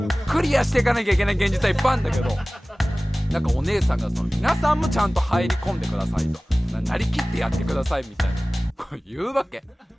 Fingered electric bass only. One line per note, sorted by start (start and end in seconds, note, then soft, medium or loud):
0.27 0.73 G#1 medium
0.77 0.92 C2 loud
1.11 1.57 G#1 medium
1.61 2.41 G#1 medium
2.80 3.29 G#1 medium
3.30 3.49 D#2 medium
3.48 3.75 F1 loud
3.81 4.27 A#1 loud
4.32 5.12 A#1 medium
5.33 5.47 A#2 medium
5.66 6.12 A#1 medium
6.17 6.31 D#2 loud
6.51 6.97 A#1 medium
7.01 7.81 A#1 medium
8.19 8.71 A#1 medium